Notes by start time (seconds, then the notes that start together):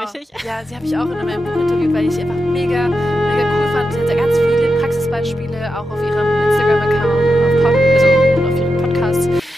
0.36 F1
0.81 D#4
1.05 F4
1.13 G#4
1.22 F4
1.31 G#4
1.37 F4
1.45 G#4
1.55 F4
1.81 D#4
2.08 F4
2.92 G#4
3.93 A#4
5.83 F1
5.93 G#4
7.02 A#4
7.74 C5
8.37 F4